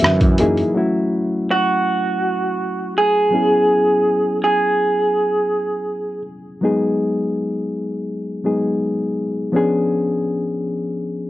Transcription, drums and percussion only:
0.04 cross-stick loud
0.04 high conga medium
0.21 kick medium
0.21 closed hi-hat soft
0.21 muted conga soft
0.21 high conga medium
0.38 closed hi-hat medium
0.38 low conga medium
0.57 closed hi-hat soft

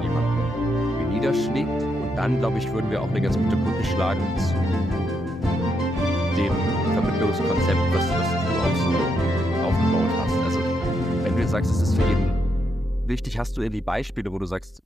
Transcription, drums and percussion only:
3.29 concert bass drum medium
3.29 snare medium
3.29 crash soft
3.65 snare medium
3.83 concert bass drum medium
3.83 snare medium
4.19 snare soft
4.36 concert bass drum medium
4.36 snare medium
4.54 snare medium
4.73 snare medium
4.90 concert bass drum medium
4.90 snare medium
5.08 snare medium
5.26 snare soft
5.43 concert bass drum medium
5.43 snare medium
5.79 snare medium
5.97 concert bass drum medium
5.97 snare medium
6.32 snare medium
6.50 concert bass drum medium
6.50 snare medium
6.68 snare medium
6.86 snare medium
7.03 concert bass drum medium
7.03 snare medium
7.21 snare medium
7.39 snare soft
7.57 concert bass drum medium
7.57 snare medium
7.57 crash soft
7.93 snare medium
8.10 concert bass drum medium
8.10 snare medium
8.46 snare medium
8.64 concert bass drum medium
8.64 snare medium
8.81 snare medium
9.00 snare medium
9.18 concert bass drum medium
9.18 snare medium
9.36 snare medium
9.54 snare medium
9.72 concert bass drum medium
9.72 snare medium
10.08 snare medium
10.27 concert bass drum medium
10.27 snare medium
10.64 snare soft
10.83 concert bass drum medium
10.83 snare medium
11.41 concert bass drum medium
11.41 snare medium
12.00 concert bass drum loud
12.00 snare loud
12.00 crash medium

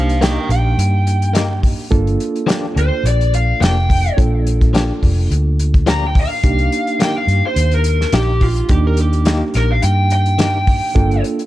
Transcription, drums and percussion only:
0.09 closed hi-hat soft
0.22 snare loud
0.22 closed hi-hat medium
0.50 closed hi-hat medium
0.79 closed hi-hat medium
1.07 closed hi-hat medium
1.22 closed hi-hat soft
1.35 snare loud
1.35 closed hi-hat medium
1.63 kick medium
1.63 open hi-hat medium
1.92 kick medium
1.92 closed hi-hat medium
2.07 closed hi-hat soft
2.20 closed hi-hat medium
2.36 closed hi-hat soft
2.49 snare loud
2.49 closed hi-hat medium
2.77 closed hi-hat medium
3.06 closed hi-hat medium
3.21 closed hi-hat soft
3.34 closed hi-hat medium
3.62 snare loud
3.62 closed hi-hat medium
3.90 kick medium
3.90 open hi-hat medium
4.06 closed hi-hat soft
4.18 kick loud
4.18 closed hi-hat medium
4.47 closed hi-hat medium
4.61 kick medium
4.61 closed hi-hat soft
4.75 snare loud
4.75 closed hi-hat medium
5.03 kick medium
5.03 open hi-hat medium
5.31 closed hi-hat medium
5.59 closed hi-hat medium
5.74 kick medium
5.74 closed hi-hat soft
5.87 snare loud
5.87 closed hi-hat medium
6.15 kick medium
6.15 open hi-hat medium
6.43 kick loud
6.43 closed hi-hat medium
6.59 closed hi-hat soft
6.72 closed hi-hat medium
6.87 closed hi-hat soft
7.00 snare loud
7.00 closed hi-hat medium
7.28 closed hi-hat medium
7.56 closed hi-hat medium
7.71 closed hi-hat soft
7.84 closed hi-hat medium
8.01 snare soft
8.12 snare loud
8.12 closed hi-hat medium
8.41 kick medium
8.41 open hi-hat medium
8.56 closed hi-hat soft
8.69 kick loud
8.69 closed hi-hat medium
8.97 closed hi-hat medium
9.13 closed hi-hat soft
9.25 snare loud
9.25 closed hi-hat medium
9.54 snare soft
9.54 closed hi-hat medium
9.82 closed hi-hat medium
10.10 closed hi-hat medium
10.26 closed hi-hat soft
10.39 snare loud
10.39 closed hi-hat medium
10.67 kick medium
10.67 open hi-hat medium
10.96 kick loud
10.96 closed hi-hat medium
11.11 closed hi-hat soft
11.24 closed hi-hat medium
11.39 closed hi-hat soft

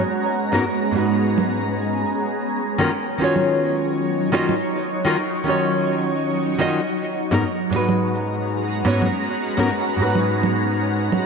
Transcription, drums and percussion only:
1.38 low conga medium
3.36 low conga medium
4.49 low conga medium
7.89 low conga medium
9.02 low conga medium
10.15 low conga medium
10.43 low conga medium
11.12 low conga medium

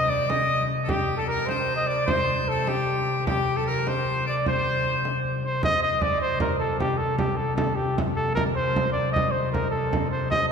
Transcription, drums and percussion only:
0.30 frame drum medium
0.50 frame drum soft
0.70 frame drum soft
0.89 frame drum medium
1.09 frame drum soft
1.30 frame drum soft
1.49 frame drum medium
2.08 frame drum medium
2.28 frame drum soft
2.48 frame drum soft
2.67 frame drum medium
3.27 frame drum medium
3.68 frame drum soft
3.87 frame drum medium
4.46 frame drum medium
4.85 frame drum soft
5.05 frame drum medium
5.24 frame drum soft
5.63 frame drum medium
6.02 frame drum medium
6.40 frame drum medium
6.80 frame drum medium
7.19 frame drum medium
7.58 frame drum medium
7.98 frame drum medium
8.37 frame drum medium
8.76 frame drum medium
9.16 frame drum medium
9.54 frame drum medium
9.93 frame drum medium
10.32 frame drum medium

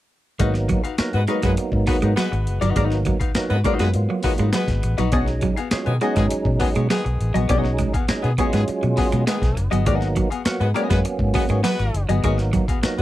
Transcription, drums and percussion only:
0.39 kick loud
0.39 closed hi-hat loud
0.54 snare soft
0.54 closed hi-hat soft
0.69 kick medium
0.69 closed hi-hat medium
0.85 closed hi-hat medium
0.98 snare loud
0.98 closed hi-hat loud
1.13 closed hi-hat soft
1.28 closed hi-hat medium
1.42 kick medium
1.42 snare soft
1.42 closed hi-hat medium
1.57 closed hi-hat loud
1.72 kick medium
1.87 kick loud
1.87 open hi-hat medium
2.02 closed hi-hat soft
2.17 snare loud
2.17 closed hi-hat medium
2.33 closed hi-hat soft
2.47 closed hi-hat medium
2.62 closed hi-hat medium
2.76 kick loud
2.76 closed hi-hat medium
2.91 snare soft
2.91 closed hi-hat soft
3.05 kick medium
3.05 closed hi-hat medium
3.21 kick loud
3.21 closed hi-hat soft
3.35 snare loud
3.35 closed hi-hat loud
3.50 closed hi-hat soft
3.64 kick loud
3.64 closed hi-hat medium
3.79 snare soft
3.79 closed hi-hat medium
3.94 closed hi-hat loud
4.23 kick loud
4.23 open hi-hat medium
4.38 closed hi-hat medium
4.53 snare loud
4.53 closed hi-hat medium
4.68 kick medium
4.68 snare soft
4.68 closed hi-hat soft
4.83 closed hi-hat medium
4.98 closed hi-hat medium
5.12 kick loud
5.12 closed hi-hat loud
5.26 snare soft
5.26 closed hi-hat soft
5.41 kick medium
5.41 closed hi-hat medium
5.57 closed hi-hat medium
5.71 snare loud
5.71 closed hi-hat medium
5.86 closed hi-hat soft
6.01 closed hi-hat medium
6.16 kick medium
6.16 snare soft
6.16 closed hi-hat medium
6.30 closed hi-hat loud
6.45 kick medium
6.60 kick loud
6.60 open hi-hat medium
6.75 closed hi-hat soft
6.90 snare medium
6.90 closed hi-hat loud
7.06 closed hi-hat soft
7.21 closed hi-hat medium
7.35 closed hi-hat medium
7.49 kick loud
7.49 closed hi-hat loud
7.64 snare soft
7.78 kick medium
7.78 closed hi-hat medium
7.94 kick loud
7.94 closed hi-hat soft
8.08 snare loud
8.08 closed hi-hat medium
8.24 closed hi-hat soft
8.38 kick medium
8.38 closed hi-hat medium
8.53 snare soft
8.53 closed hi-hat medium
8.68 closed hi-hat loud
8.83 closed hi-hat soft
8.97 kick loud
8.97 open hi-hat medium
9.12 closed hi-hat medium
9.27 snare loud
9.27 closed hi-hat medium
9.42 kick medium
9.42 snare soft
9.42 closed hi-hat soft
9.57 closed hi-hat medium
9.73 closed hi-hat medium
9.86 kick loud
9.86 closed hi-hat loud
10.01 snare soft
10.01 closed hi-hat soft
10.16 kick medium
10.16 closed hi-hat medium
10.32 closed hi-hat medium
10.45 snare loud
10.45 closed hi-hat loud
10.61 closed hi-hat soft
10.76 closed hi-hat medium
10.90 kick medium
10.90 snare soft
10.90 closed hi-hat medium
11.05 closed hi-hat loud
11.19 kick medium
11.34 kick loud
11.34 open hi-hat medium
11.49 closed hi-hat soft
11.64 snare medium
11.64 closed hi-hat medium
11.80 closed hi-hat soft
11.94 closed hi-hat medium
12.09 closed hi-hat medium
12.24 kick loud
12.24 closed hi-hat medium
12.38 snare soft
12.38 closed hi-hat soft
12.53 kick medium
12.53 closed hi-hat medium
12.68 kick medium
12.68 closed hi-hat soft
12.83 snare loud
12.83 closed hi-hat loud

